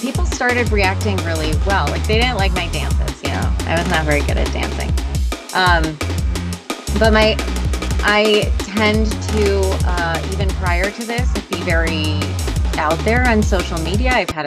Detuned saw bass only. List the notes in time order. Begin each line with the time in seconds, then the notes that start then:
0.15 D#2
0.49 F#2
1.01 F#2
1.53 F2
1.70 D#2
2.22 D#2
2.73 C#2
2.91 C#2
3.25 F2
3.77 C#2
5.67 C#2
6.01 F2
6.87 C#2
7.04 C#2
7.22 C#2
7.39 B1
8.42 D#2
8.77 F#2
9.29 D#2
11.18 D#2
11.53 F#2
12.04 F#2
12.56 F2
12.73 D#2
13.25 D#2
13.77 C#2
13.94 C#2
14.29 F2